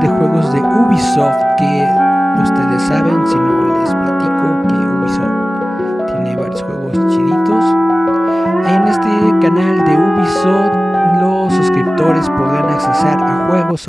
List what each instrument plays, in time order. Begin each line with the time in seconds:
Already playing: handpan G5
0.05 handpan F#3 F#4, duduk A3
0.44 duduk B3, handpan G4
0.64 handpan F#5 G5
1.03 handpan G5
1.21 handpan E5
1.41 handpan G5
1.59 handpan F#3
1.79 handpan G5
1.96 duduk C#4, handpan G5
2.35 handpan F#3 A3, duduk C#4
2.73 handpan B4
2.93 handpan A3 C#5
3.12 duduk E4
3.32 handpan B4
3.50 handpan F#4
3.70 handpan E5
3.88 handpan F#3, duduk C#4
4.08 handpan C#5
4.26 handpan B4
4.63 handpan F#3 A3, duduk C#4
5.02 handpan B4
5.23 handpan A3 C#5
5.62 handpan B4
5.79 handpan F#4
5.99 handpan E5
6.17 handpan F#3
6.38 handpan C#5
6.55 handpan B4
6.93 handpan F#3 E4, duduk E4
7.31 handpan F#5
7.51 handpan E4 G5
7.89 handpan F#5
8.07 handpan C#5
8.28 handpan E5
8.45 handpan F#3, duduk F#4
8.65 handpan G5
8.83 duduk E4, handpan F#5
9.20 handpan F#3 E4, duduk E4
9.58 duduk F#4
9.80 handpan E4 G5
9.95 duduk G#4
10.18 handpan F#5
10.36 handpan C#5
10.56 handpan G5
10.72 handpan F#3
10.94 handpan G5
11.49 handpan F#3 C#4, duduk F#4
11.87 duduk E4, handpan E5
12.08 handpan C#4 F#5
12.25 duduk D4
12.45 handpan E5
12.63 handpan B4
12.84 handpan G5
13.01 handpan F#3, duduk E4
13.22 handpan F#5
13.40 handpan E5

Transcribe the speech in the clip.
de juegos de Ubisoft que ustedes saben, si no les platico, que Ubisoft tiene varios juegos chiditos. En este canal de Ubisoft los suscriptores podrán accesar a juegos